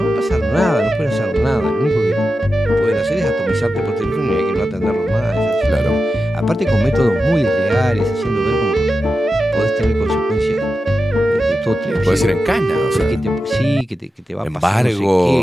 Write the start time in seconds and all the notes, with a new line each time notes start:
Already playing: G4
0.03 A#3 D4 G4 A#4
0.30 D2 A4
0.42 C#5
0.55 A3 D4 F4 A4 D5
0.63 E5
0.69 D5
0.80 E5
0.84 A1
0.92 D5
1.06 A3 C#5
1.11 D4 F4 A4
1.33 D2 A4
1.45 A4
1.60 A3 D4 F4 G4 A4
1.86 A4
1.91 A1
2.12 A3 C#5
2.16 D4 F4 A4
2.39 G1 C#5
2.52 D5
2.66 A#3 D4 A#4
2.70 G4 A#4
2.92 D2 C#5
3.08 D5
3.21 A#3 D4 G4 A#4 C#5
3.47 G1 A#4
3.61 A#4
3.74 A#3 D4 G4 A4 A#4
4.01 D2 G4
4.11 G4 A4
4.28 A#3 D4 G4 A#4
4.54 D2 A4
4.81 A3 D4 F4 A4
5.07 A1 C#5
5.21 D5
5.32 A3 D4 F4 E5
5.37 A4
5.61 D2 D5
5.69 C#5
5.76 D5
5.88 A3 D4 F4 A4
6.14 A1
6.41 A3 D4 F4 A4
6.65 G1 C#5 D5
6.80 D5
6.92 A#3 D4 G4 A#4
7.15 D2 D5
7.20 C#5
7.32 D5
7.44 A#3 D4 G4 A#4 C#5
7.70 G1 A#4
7.83 A#4
7.95 A#3 A4
7.99 D4 G4 A#4
8.22 D2 G4
8.51 A#3 D4 G4 A#4
8.74 D2 A4
8.89 C#5
9.02 A3 D4 F4 A4 D5
9.28 A1 E5
9.40 D5
9.53 A3 D4 C#5
9.57 F4 A4
9.81 D2 A4
9.94 A4
10.06 A3 D4 F4 G4 A4
10.31 A4
10.36 D2
10.58 A3 D4 C#5
10.62 F4 A4
10.85 G1 C#5
10.99 D5
11.12 A#3 D4 G4 A#4
11.39 D2 C#5
11.52 D5
11.66 A#3 D4 G4 A#4 C#5
11.91 A#4
11.95 G1
12.05 A#4
12.18 A#3 D4 G4 A4 A#4
12.29 A#4
12.34 A4
12.46 D2 G4
12.74 A#3 D4 G4 A#4
12.99 D2 A4
13.25 A3 D4 F4 A4
13.51 A1 C#5
13.64 D5
13.77 E5